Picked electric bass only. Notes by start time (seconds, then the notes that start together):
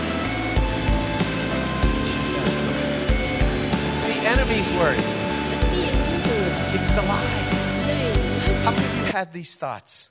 Already playing: E2
0.25 A1
0.56 A1
0.88 A1
1.19 A1
1.50 C2
1.83 D2
2.13 D2
2.45 D2
2.75 D2
3.09 D2
3.40 D2
3.71 D2
4.03 D3
4.35 D2
4.65 D2
4.97 A2
5.29 D2
5.62 D2
5.94 D2
6.26 D2
6.59 F#1
6.89 G1
7.22 G1
7.52 G1
7.83 G1
8.15 G1
8.47 G1
8.78 G1